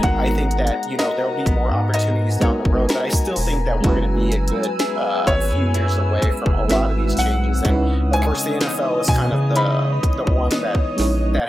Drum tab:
HH |x-----x-x-x-x-----x-----x-----x-----x-----o-----|x-----x-x-x-x-----x-----x-----x-----x-----o-----|x-----x-----x-----o-----x-----x-----x-----o-----|
SD |------------o-----------------------o-----------|------------o-----------------------o-----------|------------o-----------------------o-----o-----|
BD |o-----------------o-----------o--o-----o--------|o-----------------o-----------o--o--------------|o-----------------o-----------o--o-----o--------|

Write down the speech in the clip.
i think that you know there'll be more opportunities down the road but i still think that we're going to be a good uh, few years away from a lot of these changes. And of course the nfl is kind of the the one that that